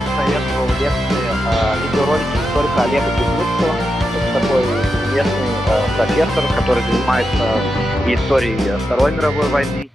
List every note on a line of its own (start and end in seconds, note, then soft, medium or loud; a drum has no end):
0.00 0.23 C2 loud
0.00 0.26 C3 loud
0.00 1.50 G3 medium
0.00 0.15 C4 medium
0.00 1.50 C4 medium
0.00 0.15 E4 medium
0.00 1.50 E4 medium
0.00 0.16 G4 medium
0.00 0.16 C5 loud
0.00 1.50 C5 medium
0.06 0.26 G3 medium
0.06 0.28 C4 medium
0.06 0.28 E4 medium
0.06 0.27 G4 medium
0.06 0.28 C5 medium
0.06 open hi-hat medium
0.26 0.46 C2 medium
0.26 0.67 C3 loud
0.26 0.49 G3 medium
0.26 0.60 C4 medium
0.26 0.48 C4 loud
0.26 0.48 C4 medium
0.26 0.60 E4 medium
0.26 0.46 E4 loud
0.26 0.61 G4 medium
0.26 0.49 G4 medium
0.26 0.61 C5 medium
0.26 snare loud
0.26 open hi-hat medium
0.47 0.67 C2 loud
0.47 0.68 G3 medium
0.47 0.68 C4 medium
0.47 0.69 E4 medium
0.47 0.55 G4 medium
0.47 0.54 C5 loud
0.47 open hi-hat medium
0.68 0.88 C2 medium
0.68 0.91 C3 medium
0.68 0.89 G3 medium
0.68 0.85 C4 medium
0.68 0.89 C4 medium
0.68 0.85 E4 medium
0.68 0.88 E4 medium
0.68 0.86 G4 medium
0.68 0.86 C5 medium
0.68 1.08 C5 medium
0.68 1.09 E5 loud
0.68 kick loud
0.68 open hi-hat medium
0.89 1.08 C2 medium
0.89 1.09 C3 medium
0.89 1.10 G3 medium
0.89 1.06 C4 medium
0.89 1.11 C4 medium
0.89 1.12 E4 medium
0.89 1.06 E4 medium
0.89 1.06 G4 medium
0.89 1.07 C5 medium
0.89 kick medium
0.89 open hi-hat medium
1.08 1.50 C3 medium
1.08 1.33 G3 medium
1.08 1.42 C4 medium
1.08 1.42 E4 medium
1.08 1.43 G4 medium
1.08 1.43 C5 medium
1.08 1.29 C5 medium
1.08 1.32 E5 loud
1.08 snare loud
1.08 open hi-hat medium
1.12 1.30 C2 loud
1.12 1.32 C4 medium
1.12 1.30 E4 medium
1.31 1.50 C2 loud
1.31 1.52 G3 medium
1.31 1.52 C4 medium
1.31 1.51 E4 medium
1.31 1.90 C5 medium
1.31 1.93 F5 loud
1.31 snare soft
1.31 open hi-hat medium
1.51 1.71 F1 medium
1.51 1.92 F2 loud
1.51 1.93 C3 loud
1.51 1.75 F3 loud
1.51 1.73 A3 loud
1.51 1.66 A#3 medium
1.51 1.85 C4 medium
1.51 1.71 C4 loud
1.51 1.66 C#4 medium
1.51 1.85 F4 medium
1.51 1.66 F#4 medium
1.51 1.85 A4 medium
1.51 1.85 C5 medium
1.51 1.66 C#5 medium
1.51 kick loud
1.51 crash loud
1.62 kick medium
1.67 2.96 A3 medium
1.67 2.96 C4 medium
1.67 2.96 F4 medium
1.67 2.97 C5 medium
1.73 1.92 F1 loud
1.73 1.94 F3 medium
1.73 1.94 A3 medium
1.73 1.95 C4 medium
1.73 open hi-hat medium
1.93 2.13 F1 loud
1.93 2.35 F2 loud
1.93 2.32 C3 medium
1.93 2.15 F3 loud
1.93 2.14 A3 loud
1.93 2.26 C4 medium
1.93 2.12 C4 loud
1.93 2.27 F4 medium
1.93 2.32 A4 medium
1.93 2.27 A4 medium
1.93 2.27 C5 medium
1.93 2.36 D5 loud
1.93 snare loud
1.93 open hi-hat medium
2.13 2.33 F1 loud
2.13 2.33 F3 medium
2.13 2.34 A3 medium
2.13 2.35 C4 medium
2.13 open hi-hat medium
2.33 2.72 F1 medium
2.33 2.95 F2 loud
2.33 2.55 C3 medium
2.33 2.55 F3 medium
2.33 2.54 A3 medium
2.33 2.50 C4 medium
2.33 2.53 C4 medium
2.33 2.51 F4 medium
2.33 2.79 F4 medium
2.33 2.51 A4 medium
2.33 2.51 C5 medium
2.33 2.84 C5 loud
2.33 kick loud
2.33 open hi-hat medium
2.54 2.97 F2 medium
2.54 2.74 C3 medium
2.54 2.76 F3 medium
2.54 2.76 A3 medium
2.54 2.71 C4 medium
2.54 2.77 C4 medium
2.54 2.71 F4 medium
2.54 2.72 A4 medium
2.54 2.72 C5 medium
2.54 kick medium
2.54 open hi-hat medium
2.74 2.95 F1 medium
2.74 2.95 C3 medium
2.74 2.96 F3 medium
2.74 2.96 A3 medium
2.74 2.96 C4 medium
2.74 2.93 F4 medium
2.74 2.96 A4 medium
2.74 2.97 C5 medium
2.74 snare loud
2.74 open hi-hat medium
2.78 2.95 C4 medium
2.78 2.93 D#4 medium
2.84 2.98 A#4 loud
2.94 3.16 A#1 medium
2.94 3.16 F3 medium
2.94 3.17 A#3 medium
2.94 4.62 A#3 medium
2.94 3.45 D4 medium
2.94 3.18 D4 medium
2.94 4.62 D4 medium
2.94 3.46 F4 medium
2.94 3.35 F4 medium
2.94 3.46 A#4 medium
2.94 3.46 D5 loud
2.94 4.62 D5 medium
2.94 snare soft
2.94 open hi-hat medium
2.99 3.15 A#2 medium
2.99 4.62 F4 medium
2.99 3.40 A#4 loud
3.17 3.55 A#1 loud
3.17 3.58 A#2 medium
3.17 3.39 F3 loud
3.17 3.38 A#3 loud
3.17 3.37 D4 loud
3.17 kick loud
3.17 open hi-hat medium
3.28 kick medium
3.37 3.58 F3 medium
3.37 3.60 A#3 medium
3.37 3.61 D4 medium
3.37 3.58 A4 medium
3.37 3.61 C5 medium
3.37 open hi-hat medium
3.56 3.78 A#1 loud
3.56 3.98 A#2 medium
3.56 3.80 F3 loud
3.56 3.91 D4 medium
3.56 3.91 F4 medium
3.56 3.78 F4 medium
3.56 3.92 A#4 medium
3.56 3.92 D5 medium
3.56 snare loud
3.56 open hi-hat medium
3.61 3.79 A#3 loud
3.61 3.78 D4 loud
3.61 3.78 A4 medium
3.78 3.98 A#1 loud
3.78 3.99 F3 medium
3.78 4.00 A#3 medium
3.78 4.01 D4 medium
3.78 3.99 G4 medium
3.78 4.01 A#4 loud
3.78 open hi-hat medium
3.99 4.19 A#1 loud
3.99 4.20 A#2 medium
3.99 4.20 F3 medium
3.99 4.19 A#3 medium
3.99 4.17 D4 medium
3.99 4.18 D4 medium
3.99 4.17 F4 medium
3.99 4.39 A#4 medium
3.99 4.17 A#4 medium
3.99 4.17 D5 medium
3.99 4.42 D5 loud
3.99 kick loud
3.99 open hi-hat loud
4.19 4.41 A#1 loud
4.19 4.39 A#2 medium
4.19 4.41 F3 medium
4.19 4.41 A#3 medium
4.19 4.37 D4 medium
4.19 4.42 D4 medium
4.19 4.37 F4 medium
4.19 4.37 A#4 medium
4.19 4.38 D5 medium
4.19 kick medium
4.19 open hi-hat medium
4.40 4.60 F1 loud
4.40 4.61 A#2 medium
4.40 4.61 F3 medium
4.40 4.61 A#3 medium
4.40 4.61 D4 medium
4.40 4.59 D4 medium
4.40 4.62 F4 medium
4.40 4.60 A#4 medium
4.40 4.62 A#4 medium
4.40 4.63 D5 medium
4.40 4.64 D5 medium
4.40 snare loud
4.40 open hi-hat medium
4.60 4.82 G1 medium
4.60 4.80 G2 medium
4.60 4.82 D3 medium
4.60 4.83 G3 medium
4.60 6.27 A3 medium
4.60 4.82 B3 medium
4.60 4.83 D4 medium
4.60 5.12 D4 medium
4.60 6.27 D4 medium
4.60 5.13 G4 medium
4.60 6.27 G4 medium
4.60 5.13 A4 medium
4.60 6.27 B4 medium
4.60 5.13 B4 loud
4.60 5.13 D5 loud
4.60 snare soft
4.60 open hi-hat medium
4.65 5.21 G5 loud
4.81 5.03 G1 loud
4.81 5.22 G2 medium
4.81 5.23 D3 medium
4.81 5.05 G3 loud
4.81 5.03 B3 loud
4.81 5.01 D4 loud
4.81 kick loud
4.81 open hi-hat loud
4.94 kick loud
5.02 5.22 G1 medium
5.02 5.25 G3 medium
5.02 5.25 B3 medium
5.02 5.25 D4 medium
5.02 open hi-hat medium
5.18 5.24 G4 medium
5.18 5.26 B4 medium
5.24 5.44 G1 loud
5.24 5.66 G2 medium
5.24 5.64 D3 loud
5.24 5.48 G3 medium
5.24 5.45 B3 loud
5.24 5.58 D4 medium
5.24 5.43 D4 loud
5.24 5.58 G4 medium
5.24 5.63 A4 medium
5.24 5.58 A4 medium
5.24 5.58 B4 medium
5.24 5.69 D5 medium
5.24 snare loud
5.24 open hi-hat medium
5.45 5.65 G1 loud
5.45 5.66 G3 medium
5.45 5.66 B3 medium
5.45 5.66 D4 medium
5.45 open hi-hat medium
5.65 6.04 G1 medium
5.65 6.27 G2 medium
5.65 5.87 D3 medium
5.65 5.88 G3 medium
5.65 5.86 B3 medium
5.65 5.83 D4 medium
5.65 5.85 D4 medium
5.65 5.83 G4 medium
5.65 6.25 G4 medium
5.65 5.83 A4 medium
5.65 5.84 B4 medium
5.65 6.25 B4 loud
5.65 kick loud
5.65 open hi-hat medium
5.86 6.29 G2 medium
5.86 6.05 D3 medium
5.86 6.07 G3 medium
5.86 6.07 B3 medium
5.86 6.03 D4 medium
5.86 6.08 D4 medium
5.86 6.04 G4 medium
5.86 6.04 A4 medium
5.86 6.04 B4 medium
5.86 kick medium
5.86 open hi-hat medium
6.07 6.27 B1 medium
6.07 6.27 D3 medium
6.07 6.28 G3 medium
6.07 6.27 B3 medium
6.07 6.28 D4 medium
6.07 6.26 D4 medium
6.07 6.27 G4 medium
6.07 6.29 A4 medium
6.07 6.29 B4 medium
6.07 snare loud
6.07 open hi-hat medium
6.26 6.47 C2 loud
6.26 6.46 C3 medium
6.26 6.48 G3 medium
6.26 7.32 G3 medium
6.26 6.49 C4 medium
6.26 7.31 C4 medium
6.26 6.78 C4 medium
6.26 6.49 E4 medium
6.26 6.78 E4 medium
6.26 7.32 E4 medium
6.26 6.79 G4 medium
6.26 6.48 G4 medium
6.26 7.32 C5 medium
6.26 6.79 C5 medium
6.26 6.51 C5 medium
6.26 open hi-hat medium
6.47 6.87 C2 medium
6.47 6.88 C3 loud
6.47 6.70 G3 loud
6.47 6.69 C4 loud
6.47 6.67 E4 loud
6.47 kick loud
6.47 open hi-hat medium
6.52 6.69 G4 medium
6.52 6.70 D5 loud
6.60 kick loud
6.68 6.89 G3 medium
6.68 6.90 C4 medium
6.68 6.91 E4 medium
6.68 7.09 G4 medium
6.68 open hi-hat medium
6.73 7.14 C5 medium
6.89 7.09 C2 loud
6.89 7.31 C3 loud
6.89 7.12 G3 loud
6.89 7.25 C4 medium
6.89 7.11 C4 loud
6.89 7.25 E4 medium
6.89 7.10 E4 loud
6.89 7.25 G4 medium
6.89 7.25 C5 medium
6.89 snare loud
6.89 open hi-hat medium
7.11 7.31 F#1 medium
7.11 7.31 G3 medium
7.11 7.32 C4 medium
7.11 7.31 E4 medium
7.11 7.92 G4 medium
7.11 7.92 B4 medium
7.11 open hi-hat medium
7.31 7.52 G1 loud
7.31 7.54 G2 medium
7.31 7.53 D3 medium
7.31 7.53 G3 loud
7.31 8.16 G3 medium
7.31 7.49 B3 medium
7.31 7.52 B3 loud
7.31 8.16 B3 medium
7.31 7.49 D4 medium
7.31 8.16 D4 medium
7.31 7.51 D4 loud
7.31 7.50 G4 medium
7.31 8.15 B4 medium
7.31 7.50 B4 medium
7.31 kick loud
7.31 snare medium
7.52 7.73 G1 loud
7.52 7.96 G2 medium
7.52 7.71 D3 medium
7.52 7.73 G3 medium
7.52 7.74 B3 medium
7.52 7.70 B3 medium
7.52 7.74 D4 medium
7.52 7.70 D4 medium
7.52 7.70 G4 medium
7.52 7.71 B4 medium
7.52 high tom medium
7.65 high tom medium
7.72 7.93 G1 medium
7.72 8.14 D3 medium
7.72 7.96 G3 medium
7.72 8.07 B3 medium
7.72 7.94 B3 medium
7.72 8.08 D4 medium
7.72 7.93 D4 medium
7.72 8.08 G4 medium
7.72 8.08 B4 loud
7.72 mid tom medium
7.94 8.17 D2 medium
7.94 8.16 G3 medium
7.94 8.15 B3 medium
7.94 8.14 D4 medium
7.94 floor tom loud
8.07 floor tom loud
8.15 8.48 C2 medium
8.15 9.19 C3 medium
8.15 9.20 G3 medium
8.15 9.19 C4 loud
8.15 8.49 E4 medium
8.15 8.50 G4 medium
8.15 8.37 A#4 medium
8.15 8.50 C5 medium
8.15 kick loud
8.15 crash loud
8.37 8.56 C3 medium
8.37 8.56 G3 medium
8.37 8.57 C5 medium
8.37 closed hi-hat medium
8.57 8.90 C2 medium
8.57 8.75 C3 medium
8.57 8.76 G3 medium
8.57 8.91 E4 medium
8.57 8.91 G4 medium
8.57 8.98 A#4 medium
8.57 8.92 C5 loud
8.57 snare loud
8.57 closed hi-hat medium
8.76 8.97 C3 medium
8.76 8.97 G3 loud
8.76 8.98 C4 medium
8.76 closed hi-hat medium
8.98 9.16 A#1 medium
8.98 9.18 C3 medium
8.98 9.18 G3 medium
8.98 9.32 E4 medium
8.98 9.32 G4 medium
8.98 9.33 C5 loud
8.98 9.21 C5 loud
8.98 kick loud
8.98 closed hi-hat medium
9.20 9.37 G1 medium
9.20 9.39 C3 medium
9.20 9.41 G3 medium
9.20 9.40 C4 medium
9.20 9.40 A#4 medium
9.20 closed hi-hat medium
9.39 9.57 A#1 medium
9.39 9.80 C3 medium
9.39 9.82 G3 medium
9.39 9.73 E4 medium
9.39 9.74 G4 medium
9.39 9.74 C5 loud
9.39 9.61 C5 medium
9.39 snare loud
9.39 closed hi-hat medium
9.43 9.82 C4 medium
9.62 9.78 A#1 medium
9.62 9.81 C3 medium
9.62 9.82 G3 medium
9.62 9.82 C5 medium
9.62 closed hi-hat medium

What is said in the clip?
посоветовал лекции, э, видеоролики историка Олега Будницкого. Это такой известный э, профессор, который занимается и историей Второй мировой войны,